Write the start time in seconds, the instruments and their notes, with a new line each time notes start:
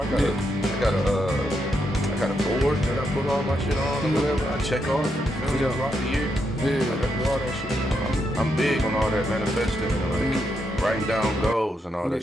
Already playing: double bass A1, overdriven electric guitar A2 E3 A3
0.18 double bass G1, overdriven electric guitar G2 D3 G3, string machine D4 G4 D5, kick, closed hi-hat
0.41 closed hi-hat
0.62 double bass A1, overdriven electric guitar A2 E3 A3, snare, closed hi-hat
0.84 double bass G1, overdriven electric guitar G2 D3 G3, kick, closed hi-hat
0.97 snare
1.06 double bass G1, overdriven electric guitar G2 D3, kick, closed hi-hat
1.28 double bass C#2, overdriven electric guitar C#3 G#3 C#4, string machine C#4 G#4 C#5, closed hi-hat
1.50 snare, closed hi-hat
1.73 double bass G1, overdriven electric guitar G2 D3 G3, string machine D4 G4 D5, kick, closed hi-hat
1.94 double bass G1, overdriven electric guitar G2 D3 G3, kick, closed hi-hat
2.17 closed hi-hat
2.38 double bass A1, overdriven electric guitar A2 E3 A3, snare, closed hi-hat
2.60 double bass G1, overdriven electric guitar G2 D3 G3, kick, closed hi-hat
2.73 snare
2.82 double bass A1, overdriven electric guitar A2 E3 A3, kick, closed hi-hat
3.04 double bass G1, overdriven electric guitar G2 D3 G3, closed hi-hat
3.28 snare
3.49 mid tom
3.60 floor tom
3.70 double bass A1, twelve-string acoustic guitar A2 E3 A3 C#4 E4, overdriven electric guitar A2 E3 A3, kick, crash
3.93 twelve-string acoustic guitar A3 C#4 E4, closed hi-hat
4.14 double bass C2, overdriven electric guitar C3 G3 C4, twelve-string acoustic guitar E3 A3 C#4 E4, tonewheel organ E4, snare, closed hi-hat
4.37 double bass A1, overdriven electric guitar A2 E3 A3, twelve-string acoustic guitar A3 C#4 E4, tonewheel organ F#4, kick, closed hi-hat
4.50 snare
4.59 double bass A1, overdriven electric guitar A2 E3, tonewheel organ A4, kick, closed hi-hat
4.80 double bass D#2, overdriven electric guitar D#3 A#3 D#4, twelve-string acoustic guitar A#3 D#4 A#4, tonewheel organ D4 A#4, closed hi-hat
5.02 twelve-string acoustic guitar D#3 A#3 D#4 A#4, snare, closed hi-hat
5.25 double bass A1, overdriven electric guitar A2 E3 A3, twelve-string acoustic guitar A2 A3 C#4 E4 A4, kick, closed hi-hat
5.48 double bass A1, overdriven electric guitar A2 E3 A3, kick, closed hi-hat
5.69 twelve-string acoustic guitar C#4 E4 A4, closed hi-hat
5.92 double bass C2, overdriven electric guitar C3 G3 C4, twelve-string acoustic guitar A3 C#4 E4 A4, snare, closed hi-hat
6.13 double bass A1, overdriven electric guitar A2 E3 A3, twelve-string acoustic guitar C#4 E4 A4, kick, closed hi-hat
6.36 double bass A1, overdriven electric guitar A2 E3, kick, closed hi-hat
6.57 double bass D#2, overdriven electric guitar D#3 A#3 D#4, twelve-string acoustic guitar A#3 D#4 A#4, closed hi-hat
6.79 twelve-string acoustic guitar D#3 A#3 D#4 A#4, snare, closed hi-hat
7.02 double bass A1, overdriven electric guitar A2 E3 A3, twelve-string acoustic guitar A2 A3 C#4 E4 A4, kick, closed hi-hat
7.25 double bass A1, overdriven electric guitar A2 E3 A3, kick, closed hi-hat
7.46 twelve-string acoustic guitar C#4 E4 A4, tonewheel organ E5, closed hi-hat
7.68 double bass C2, overdriven electric guitar C3 G3 C4, twelve-string acoustic guitar A3 C#4 E4 A4, snare, closed hi-hat
7.90 double bass A1, overdriven electric guitar A2 E3 A3, twelve-string acoustic guitar C#4 E4 A4, tonewheel organ C5, kick, closed hi-hat
8.04 snare
8.13 double bass A1, overdriven electric guitar A2 E3, tonewheel organ A4, kick, closed hi-hat
8.35 double bass D#2, overdriven electric guitar D#3 A#3 D#4, twelve-string acoustic guitar A#3 D#4 A#4, closed hi-hat
8.40 tonewheel organ G4
8.57 twelve-string acoustic guitar D#3 A#3 D#4 A#4, tonewheel organ E4, snare, closed hi-hat
8.79 double bass A1, overdriven electric guitar A2 E3 A3, twelve-string acoustic guitar A2 A3 C#4 E4 A4, tonewheel organ C4, kick, closed hi-hat
9.01 double bass A1, overdriven electric guitar A2 E3 A3, tonewheel organ A3, kick, closed hi-hat
9.23 tonewheel organ G3, twelve-string acoustic guitar C#4 E4 A4, closed hi-hat
9.45 double bass C2, overdriven electric guitar C3 G3 C4, twelve-string acoustic guitar A3 C#4 E4 A4, tonewheel organ A3, snare, closed hi-hat
9.67 double bass A1, overdriven electric guitar A2 E3 A3, twelve-string acoustic guitar C#4 E4 A4, kick, closed hi-hat
9.80 snare
9.89 double bass C2, overdriven electric guitar C3 G3 C4, kick, closed hi-hat
10.11 double bass A1, overdriven electric guitar A2 E3 A3, twelve-string acoustic guitar C#4 E4 A4, closed hi-hat
10.34 twelve-string acoustic guitar A3 C#4 E4 A4, snare, closed hi-hat
10.56 closed hi-hat
10.78 double bass A1, twelve-string acoustic guitar A2 A3 C#4 E4 A4, overdriven electric guitar A2 E3 A3, string machine A3 C#4 E4 C#5, kick, closed hi-hat
10.99 twelve-string acoustic guitar C#4 E4 A4, tonewheel organ E5, closed hi-hat
11.22 double bass C2, overdriven electric guitar C3 G3 C4, twelve-string acoustic guitar A3 C#4 E4 A4, snare, closed hi-hat
11.44 double bass A1, overdriven electric guitar A2 E3 A3, twelve-string acoustic guitar C#4 E4 A4, tonewheel organ C5, kick, closed hi-hat